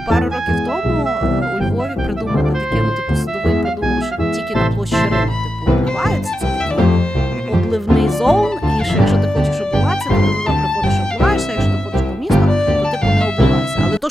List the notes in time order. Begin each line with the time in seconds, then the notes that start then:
0.10 E2 E3 A3 C4 A4 A5
0.31 G#5
0.47 E2 E3 G#3 B3 G#4
0.68 E5
0.84 B1 B2 E3 G#3 B3 G#4
1.05 E5
1.21 C2 C3 E3 B3 C4 G4
1.42 F5
1.59 G1 G2 E3 B3 C4 G4 G5
1.79 E5
1.89 F5
1.96 C2 C3 E3 B3 C4 G4 G5
2.15 C2 E5
2.20 B1
2.25 C2 D5
2.29 C#2
2.34 D2 D3 A3 C4 F4 C5
2.45 D5
2.54 C5
2.71 A1 A2 D3 A3 C4 F4
3.08 D2 D3 A3 C4 F4
3.27 E5
3.44 E2 E3 G#3 B3 G#4
3.65 F5
3.81 B1 B2 E3 G#3 B3 G#4 G#5
4.01 E5
4.11 F5
4.18 E2 E3 G#3 B3 G#4 E5
4.54 A1 C3 E3 A3 C5 E5 A5
4.91 A1 C3 E3 A3 C5 E5 A5 C6
5.10 A1 C3 E3 A3 C5 E5 A5
5.30 B5
5.66 C2 C3 E3 B3 C4 E4 G4 B4
5.86 C5
6.04 G1 G2 C4 E4 B4
6.26 A5
6.33 G5
6.40 C2 C3 C4 E4 B4 G5
6.60 D#2 E5
6.64 D2
6.68 D#2 D5
6.74 E2 F2 F3 A3 C4 F4 G4
6.79 G4 C5
7.15 C2 C3 A3 F4 G4
7.52 F2 F3 A3 F4 G4
7.88 D2 D3 A3 C4 D4 F4
8.07 D5
8.25 A1 A2 C4 D4 F4
8.43 B5
8.52 A5
8.62 D2 D3 C4 D4 F4 A5
8.80 F1 F5
8.86 E2 F2 E5
8.94 F#2 D5
8.98 G1 G2 D3 G3 B3 D4 G4
9.35 D2 D3 B3 D4 G4
9.72 G1 G2 B3 D4 G4 G5
10.01 B5
10.09 G1 G2 D3 G3 C4 F4 G4 C6
10.47 D2 D3 C4 F4 G4 A5
10.83 G1 G2 C4 F4 G4 G5
11.11 F5
11.20 C2 C3 E3 G3 C4 E4 G4 E5
11.56 G1 G2 C4 E4 G4
11.93 C2 C3 C4 E4 G4
12.30 G1 G2 D3 G3 B3 F4 G4
12.48 D5
12.66 D2 D3 B3 F4 G4
12.85 A5
12.94 G5
13.02 G1 G2 B3 F4 G4 F5
13.21 E5
13.39 C2 C3 D3 G3 C4 D4 E4
13.76 G1 G2 C4 D4 E4